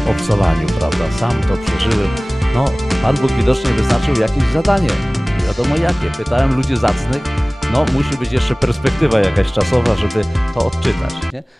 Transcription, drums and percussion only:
0.06 closed hi-hat
0.19 closed hi-hat
0.31 closed hi-hat
0.43 kick, closed hi-hat
0.56 closed hi-hat
0.68 snare, closed hi-hat
0.81 closed hi-hat
0.93 kick, snare, clap, closed hi-hat
1.06 closed hi-hat
1.18 closed hi-hat
1.30 closed hi-hat
1.43 kick, closed hi-hat
1.55 closed hi-hat
1.67 snare, clap, closed hi-hat
1.80 closed hi-hat
1.92 kick, snare, clap, closed hi-hat
2.05 closed hi-hat
2.17 closed hi-hat
2.29 closed hi-hat
2.42 kick, closed hi-hat
2.54 closed hi-hat
2.67 closed hi-hat
2.79 closed hi-hat
2.91 kick, snare, clap, closed hi-hat
3.04 closed hi-hat
3.16 closed hi-hat
3.29 closed hi-hat
3.41 kick, closed hi-hat
3.53 closed hi-hat
3.66 clap, closed hi-hat
3.78 closed hi-hat
3.90 kick, snare, clap, closed hi-hat
4.03 closed hi-hat
4.15 closed hi-hat
4.28 closed hi-hat
4.40 kick, closed hi-hat
4.53 closed hi-hat
4.65 snare, closed hi-hat, high tom
4.77 closed hi-hat, high tom
4.90 kick, snare, clap, closed hi-hat, mid tom
5.02 closed hi-hat, mid tom
5.15 closed hi-hat, mid tom
5.27 closed hi-hat, mid tom
5.39 kick, closed hi-hat, crash
5.52 closed hi-hat
5.64 snare, closed hi-hat
5.77 closed hi-hat
5.89 kick, snare, closed hi-hat
6.01 closed hi-hat
6.14 closed hi-hat
6.26 closed hi-hat
6.38 kick, closed hi-hat
6.51 closed hi-hat
6.63 closed hi-hat
6.76 closed hi-hat
6.88 kick, snare, closed hi-hat
7.01 closed hi-hat
7.13 closed hi-hat
7.25 closed hi-hat
7.38 kick, closed hi-hat
7.50 closed hi-hat
7.63 closed hi-hat
7.75 closed hi-hat
7.87 kick, snare, closed hi-hat
8.00 closed hi-hat
8.12 closed hi-hat
8.25 closed hi-hat
8.37 kick, closed hi-hat
8.49 closed hi-hat
8.62 snare, closed hi-hat
8.74 closed hi-hat
8.86 kick, snare, closed hi-hat
8.99 closed hi-hat
9.11 closed hi-hat
9.24 closed hi-hat
9.36 kick, closed hi-hat
9.49 closed hi-hat
9.61 snare, closed hi-hat
9.73 closed hi-hat
9.86 kick, snare, closed hi-hat
9.98 closed hi-hat
10.10 closed hi-hat
10.23 closed hi-hat
10.35 kick, closed hi-hat
10.48 closed hi-hat
10.60 closed hi-hat
10.73 closed hi-hat
10.85 kick, snare, closed hi-hat
10.97 closed hi-hat
11.10 closed hi-hat
11.22 closed hi-hat

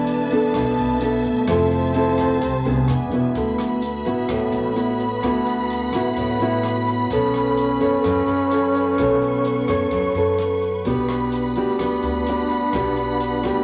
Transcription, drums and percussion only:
0.07 closed hi-hat
0.30 closed hi-hat
0.54 kick, cross-stick, closed hi-hat
0.77 closed hi-hat
1.01 closed hi-hat
1.24 closed hi-hat
1.47 kick, cross-stick, closed hi-hat
1.71 closed hi-hat
1.94 closed hi-hat
2.18 kick, cross-stick, closed hi-hat
2.41 kick, closed hi-hat
2.65 closed hi-hat
2.88 cross-stick, closed hi-hat
3.12 closed hi-hat
3.35 kick, closed hi-hat
3.59 cross-stick, closed hi-hat
3.82 closed hi-hat
4.05 closed hi-hat
4.29 kick, cross-stick, closed hi-hat
4.52 closed hi-hat
4.76 closed hi-hat
5.00 closed hi-hat
5.23 kick, cross-stick, closed hi-hat
5.46 closed hi-hat
5.70 closed hi-hat
5.93 cross-stick, closed hi-hat
6.16 kick, closed hi-hat
6.40 closed hi-hat
6.63 cross-stick, closed hi-hat
6.87 closed hi-hat
7.10 kick, closed hi-hat
7.34 cross-stick, closed hi-hat
7.57 closed hi-hat
7.81 closed hi-hat
8.04 kick, cross-stick, closed hi-hat
8.28 closed hi-hat
8.51 closed hi-hat
8.75 closed hi-hat
8.98 kick, cross-stick, closed hi-hat
9.22 closed hi-hat
9.45 closed hi-hat
9.68 kick, cross-stick, closed hi-hat
9.91 kick, closed hi-hat
10.15 closed hi-hat
10.38 cross-stick, closed hi-hat
10.62 closed hi-hat
10.85 kick, closed hi-hat
11.09 cross-stick, closed hi-hat
11.32 closed hi-hat
11.56 closed hi-hat
11.79 kick, cross-stick, closed hi-hat
12.03 closed hi-hat
12.26 closed hi-hat
12.50 closed hi-hat
12.73 kick, cross-stick, closed hi-hat
12.96 closed hi-hat
13.20 closed hi-hat
13.44 cross-stick, closed hi-hat

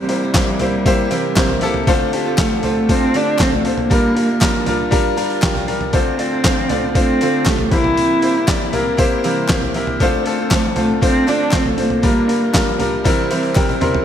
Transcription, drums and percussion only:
0.09 open hi-hat
0.34 kick, snare, clap, open hi-hat
0.59 floor tom, open hi-hat
0.86 kick, open hi-hat
1.11 open hi-hat
1.36 kick, snare, clap, open hi-hat
1.38 clap
1.49 floor tom
1.61 snare, open hi-hat
1.74 floor tom
1.87 kick, open hi-hat
2.13 open hi-hat
2.38 kick, snare, clap, open hi-hat
2.63 floor tom, open hi-hat
2.89 kick, open hi-hat
3.14 open hi-hat
3.38 kick, snare, clap, open hi-hat
3.41 clap
3.52 floor tom
3.65 snare, open hi-hat
3.78 floor tom
3.91 kick, open hi-hat
4.17 open hi-hat
4.41 kick, snare, clap, open hi-hat
4.66 floor tom, open hi-hat
4.92 kick, open hi-hat
5.18 open hi-hat
5.30 open hi-hat
5.42 kick, snare, clap, open hi-hat
5.44 clap
5.55 floor tom, open hi-hat
5.68 snare, open hi-hat
5.81 floor tom
5.93 kick, open hi-hat
6.19 open hi-hat
6.44 kick, snare, clap, open hi-hat
6.69 floor tom, open hi-hat
6.95 kick, open hi-hat
7.21 open hi-hat
7.45 kick, snare, clap, open hi-hat
7.47 clap
7.59 floor tom
7.71 kick, snare, open hi-hat
7.84 floor tom
7.97 open hi-hat
8.22 open hi-hat
8.48 kick, snare, clap, open hi-hat
8.73 floor tom, open hi-hat
8.98 kick, open hi-hat
9.24 open hi-hat
9.48 kick, snare, clap, open hi-hat
9.50 clap
9.62 floor tom
9.74 snare, open hi-hat
9.87 floor tom
10.00 kick, open hi-hat
10.26 open hi-hat
10.51 kick, snare, clap, open hi-hat
10.76 floor tom, open hi-hat
11.02 kick, open hi-hat
11.28 open hi-hat
11.51 kick, snare, clap, open hi-hat
11.54 clap
11.66 floor tom
11.78 snare, open hi-hat
11.90 floor tom
12.03 kick, open hi-hat
12.29 open hi-hat
12.54 kick, snare, clap, open hi-hat
12.80 floor tom, open hi-hat
13.05 kick, open hi-hat
13.31 open hi-hat
13.43 open hi-hat
13.55 kick, snare, clap, open hi-hat
13.69 open hi-hat, high tom
13.81 mid tom, open hi-hat
13.95 floor tom

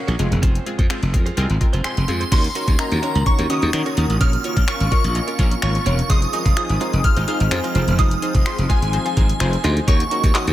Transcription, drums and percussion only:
0.08 closed hi-hat
0.19 closed hi-hat
0.32 closed hi-hat
0.43 kick, closed hi-hat
0.55 closed hi-hat
0.66 closed hi-hat
0.79 kick, closed hi-hat
0.90 finger snap, closed hi-hat
1.03 closed hi-hat
1.14 kick, closed hi-hat
1.26 closed hi-hat
1.37 closed hi-hat
1.50 closed hi-hat
1.61 kick, closed hi-hat
1.73 closed hi-hat
1.84 finger snap, closed hi-hat
1.97 closed hi-hat
2.08 closed hi-hat
2.21 closed hi-hat
2.32 kick, closed hi-hat, crash
2.44 closed hi-hat
2.55 closed hi-hat
2.68 kick, closed hi-hat
2.79 finger snap, closed hi-hat
2.92 closed hi-hat
3.03 closed hi-hat
3.15 closed hi-hat
3.26 kick, closed hi-hat
3.39 closed hi-hat
3.50 closed hi-hat
3.62 closed hi-hat
3.73 finger snap, closed hi-hat
3.86 closed hi-hat
3.97 closed hi-hat
4.10 closed hi-hat
4.21 kick, closed hi-hat
4.33 closed hi-hat
4.44 closed hi-hat
4.57 kick, closed hi-hat
4.68 finger snap, closed hi-hat
4.80 closed hi-hat
4.92 kick, closed hi-hat
5.04 closed hi-hat
5.15 closed hi-hat
5.28 closed hi-hat
5.39 kick, closed hi-hat
5.51 closed hi-hat
5.62 finger snap, closed hi-hat
5.75 closed hi-hat
5.86 closed hi-hat
5.99 closed hi-hat
6.10 kick, closed hi-hat
6.22 closed hi-hat
6.33 closed hi-hat
6.46 kick, closed hi-hat
6.57 finger snap, closed hi-hat
6.70 closed hi-hat
6.81 closed hi-hat
6.93 closed hi-hat
7.04 kick, closed hi-hat
7.17 closed hi-hat
7.28 closed hi-hat
7.40 closed hi-hat
7.51 finger snap, closed hi-hat
7.64 closed hi-hat
7.75 closed hi-hat
7.88 closed hi-hat
7.99 kick, closed hi-hat
8.11 closed hi-hat
8.22 closed hi-hat
8.35 kick, closed hi-hat
8.46 finger snap, closed hi-hat
8.58 closed hi-hat
8.70 kick, closed hi-hat
8.82 closed hi-hat
8.93 closed hi-hat
9.06 closed hi-hat
9.17 kick, closed hi-hat
9.29 closed hi-hat
9.40 finger snap, closed hi-hat
9.53 closed hi-hat
9.64 closed hi-hat
9.77 closed hi-hat
9.88 kick, closed hi-hat
10.00 closed hi-hat
10.11 closed hi-hat
10.24 kick, closed hi-hat
10.35 snare, clap, closed hi-hat
10.47 closed hi-hat

